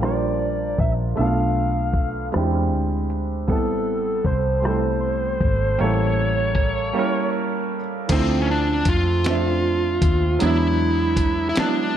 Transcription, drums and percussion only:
0.01 cross-stick, closed hi-hat
0.78 kick, closed hi-hat
1.17 closed hi-hat
1.93 kick, closed hi-hat
2.32 cross-stick, closed hi-hat
3.10 closed hi-hat
3.48 kick, closed hi-hat
4.25 kick, closed hi-hat
4.63 cross-stick, closed hi-hat
5.41 kick, closed hi-hat
5.79 closed hi-hat
6.55 kick, closed hi-hat
8.09 kick, closed hi-hat, crash
8.85 kick, closed hi-hat
9.24 snare, closed hi-hat
10.02 kick, closed hi-hat
10.40 closed hi-hat
11.17 kick, closed hi-hat
11.56 snare, closed hi-hat

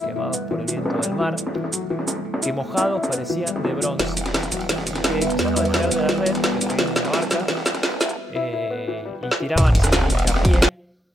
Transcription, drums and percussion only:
0.07 ride
0.16 ride
0.33 ride, shaker
0.51 ride
0.60 ride
0.68 ride, shaker
0.77 snare
0.86 snare, ride
0.90 snare, ride
0.94 snare, ride
0.99 snare, ride
1.03 ride, shaker
1.12 snare
1.20 ride
1.29 ride
1.38 ride, shaker
1.47 snare
1.55 ride
1.64 snare
1.73 ride, shaker
1.82 ride
1.90 ride
1.99 snare
2.08 snare, ride, shaker
2.25 ride
2.34 snare, ride
2.43 shaker
2.51 ride
2.60 ride
2.69 ride
2.77 snare, ride, shaker
2.95 ride
3.03 snare, ride, shaker
3.12 shaker
3.21 ride
3.47 ride, shaker
3.56 snare
3.65 snare, ride
3.73 snare
3.82 ride, shaker
3.91 ride
3.99 snare, closed hi-hat, ride
4.08 ride
4.17 closed hi-hat, ride, shaker
4.26 snare, closed hi-hat
4.34 snare, closed hi-hat, ride
4.43 snare, shaker
4.52 closed hi-hat, ride, shaker
4.61 ride
4.69 snare, closed hi-hat, ride
4.78 snare
4.87 closed hi-hat, ride, shaker
4.95 snare, closed hi-hat
5.04 snare, closed hi-hat, ride
5.22 closed hi-hat, ride, shaker
5.30 closed hi-hat, shaker
5.39 snare, closed hi-hat, ride
5.48 ride
5.57 closed hi-hat, ride, shaker
5.65 closed hi-hat, ride
5.74 snare, closed hi-hat, ride
5.83 shaker
5.91 closed hi-hat, ride, shaker
6.09 snare, closed hi-hat, ride
6.18 ride
6.26 closed hi-hat, ride, shaker
6.35 snare, closed hi-hat
6.44 snare, closed hi-hat, ride
6.61 closed hi-hat, ride, shaker
6.70 snare, closed hi-hat, shaker
6.79 snare, closed hi-hat, ride
6.87 ride
6.96 snare, closed hi-hat, ride, shaker
7.05 snare, closed hi-hat
7.13 snare, closed hi-hat, ride
7.22 snare, shaker
7.31 snare, closed hi-hat, ride, shaker
7.40 ride
7.48 snare, closed hi-hat, ride
7.57 snare
7.66 snare, closed hi-hat, ride, shaker
7.75 snare, closed hi-hat
7.83 snare, closed hi-hat, ride
8.01 snare, closed hi-hat, ride, shaker
8.09 closed hi-hat, shaker
9.23 high tom
9.31 snare
9.40 mid tom
9.49 mid tom
9.58 kick, closed hi-hat, ride, shaker
9.66 ride
9.75 closed hi-hat, ride
9.84 cross-stick, snare, closed hi-hat, shaker
9.93 snare, closed hi-hat, ride, shaker
10.01 cross-stick, snare
10.10 open hi-hat, ride, shaker
10.19 closed hi-hat, ride
10.27 closed hi-hat, ride, shaker
10.36 snare
10.45 kick, closed hi-hat, ride
10.54 snare, closed hi-hat
10.62 snare, closed hi-hat, ride, shaker

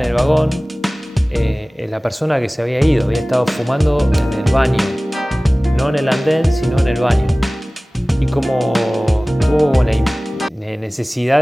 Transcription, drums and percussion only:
0.04 closed hi-hat
0.18 closed hi-hat
0.37 closed hi-hat
0.51 closed hi-hat
0.70 closed hi-hat
0.84 snare, closed hi-hat
1.03 closed hi-hat
1.17 kick, closed hi-hat
1.36 closed hi-hat
2.82 kick, closed hi-hat
3.00 closed hi-hat
3.15 closed hi-hat
3.33 closed hi-hat
3.48 snare, closed hi-hat
3.67 closed hi-hat
3.80 kick, closed hi-hat
3.99 closed hi-hat
4.14 kick, closed hi-hat
4.32 closed hi-hat
4.46 kick, closed hi-hat
4.65 closed hi-hat
4.79 snare, closed hi-hat
4.98 closed hi-hat
5.12 closed hi-hat
5.31 closed hi-hat
5.45 kick, closed hi-hat
5.64 closed hi-hat
5.79 closed hi-hat
5.97 closed hi-hat
6.12 snare, closed hi-hat
6.31 closed hi-hat
6.44 kick, closed hi-hat
6.63 closed hi-hat
6.77 kick, closed hi-hat
6.96 closed hi-hat
7.10 kick, closed hi-hat
7.29 kick, closed hi-hat
7.43 snare, closed hi-hat
7.62 closed hi-hat
7.76 closed hi-hat
7.95 closed hi-hat
8.09 kick, closed hi-hat
8.28 closed hi-hat
8.43 closed hi-hat
8.61 closed hi-hat
8.75 snare, closed hi-hat
8.94 closed hi-hat
9.08 kick, closed hi-hat
9.27 closed hi-hat
9.41 kick, closed hi-hat
9.59 closed hi-hat
9.74 kick, closed hi-hat
9.93 closed hi-hat
10.06 snare, closed hi-hat
10.26 closed hi-hat
10.40 closed hi-hat

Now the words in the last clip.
el vagón eh, la persona que se había ido, había estado fumando en el baño, no en el andén, sino en el baño. Y como tuvo la necesidad